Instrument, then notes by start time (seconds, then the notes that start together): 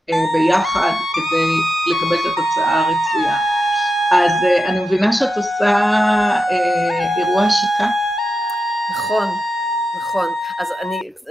soprano saxophone
0.13 A#5
0.65 C#6
1.14 D#6
1.93 C#6
2.37 A#5
3.07 G#5
5.20 F#5
6.90 A#5
7.00 G#5
8.18 A#5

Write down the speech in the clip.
ביחד כדי לקבל את התוצאה הרצויה. אז uh, אני מבינה שאת עושה uh, אירוע השקה. נכון, נכון. אז אני